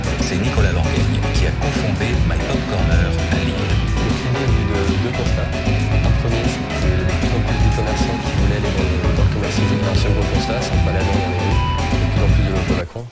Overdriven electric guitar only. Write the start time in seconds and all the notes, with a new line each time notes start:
0.06 E2 B2
0.18 E2 C#3
0.45 E2 C#3
0.58 E2 B2
0.84 E2 B2
0.97 E2 C#3
1.23 E2 C#3
1.35 E2 B2
1.62 E2 B2
1.74 E2 C#3
2.01 E2 C#3
2.14 A2 E3
2.40 A2 E3
2.53 A2 F#3
2.79 A2 F#3
2.91 A2 E3
3.18 A2 E3
3.31 A2 F#3
3.57 A2 F#3
3.70 A2 E3
3.96 A2 E3
4.08 A2 F#3
4.35 A2 F#3
4.48 A2 E3
4.75 A2 E3
4.88 A2 F#3
5.14 A2 F#3
5.26 E2 B2
5.52 E2 B2
5.65 E2 C#3
5.91 E2 C#3
6.04 E2 B2
6.31 E2 B2
6.43 E2 C#3
6.70 E2 C#3
6.82 E2 B2
7.09 E2 B2
7.22 E2 C#3
7.47 E2 C#3
7.60 E2 B2
7.86 E2 B2
7.99 E2 C#3
8.26 E2 C#3
8.38 B2 F#3
8.64 B2 F#3
8.77 B2 G#3
9.04 B2 G#3
9.16 B2 F#3
9.43 B2 F#3
9.56 B2 G#3
9.82 B2 G#3
9.95 A2 E3
10.21 A2 E3
10.34 A2 F#3
10.61 A2 F#3
10.73 A2 E3
11.00 A2 E3
11.12 A2 F#3
11.39 A2 F#3
11.51 E2 B2
11.78 E2 B2
11.90 E2 C#3
12.17 E2 C#3
12.29 E2 B2
12.55 E2 B2
12.68 E2 C#3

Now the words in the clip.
C'est Nicolas Langaigne qui a cofondé My Pop Corner à Lille. Donc l'idée est venue de deux constats. Un premier, c'est qu'il y avait de plus en plus d'e-commerçants qui voulaient aller dans le, dans le commerce physique. Un second constat, c'est en se baladant dans les rues, il y a de plus en plus de locaux vacants.